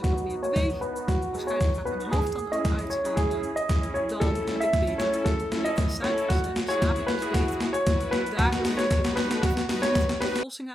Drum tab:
HH |----------------|xx-xxx-xxx-xxx-x|xx-xxx-xxx-xxx-x|xx-xxx-xxx-xxx-x|
SH |xxxxxxxxxxxxxxxx|xxxxxxxxxxxxxxxx|xxxxxxxxxxxxxxxx|xxxxxxxxxxxxxxxx|
SD |o---o---o---o---|o---o---o---o---|o-o-o-o-o-o-o-o-|o-o-o-o-o-o-o-o-|
BD |o---o---o---o---|o---o---o---o---|o---o---o---o---|o---o---o---o---|

HH |xxoxxxoxxxoxxxox|
SH |xxxxxxxxxxxxxxxx|
SD |oooooooooooooooo|
BD |o---o---o---o---|